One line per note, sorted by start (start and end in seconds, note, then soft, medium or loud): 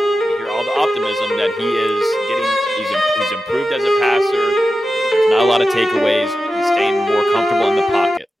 0.00 0.20 G#4 medium
0.20 0.48 A#4 medium
0.47 0.75 C5 medium
0.76 1.04 G#4 medium
1.03 1.31 C5 medium
1.30 1.58 A#4 medium
1.59 1.99 G#4 medium
2.01 2.14 A#4 medium
2.13 2.41 C5 medium
2.41 2.68 C#5 loud
2.68 2.81 C5 medium
2.82 2.95 C#5 medium
2.94 3.22 D#5 loud
3.21 3.29 C5 loud
3.48 3.76 A#4 medium
3.76 4.03 G#4 loud
4.03 4.31 G4 medium
4.31 4.58 G#4 medium
4.57 4.85 A#4 medium
4.85 5.12 C5 loud
5.12 5.40 A4 loud
5.40 5.68 G4 medium
5.68 5.96 F#4 loud
5.96 6.23 D4 medium
6.23 6.51 D#4 medium
6.50 6.78 F4 loud
6.79 7.07 G4 medium
7.07 7.35 G#4 medium
7.36 7.64 F4 loud
7.63 7.91 G4 loud
7.91 8.17 F4 medium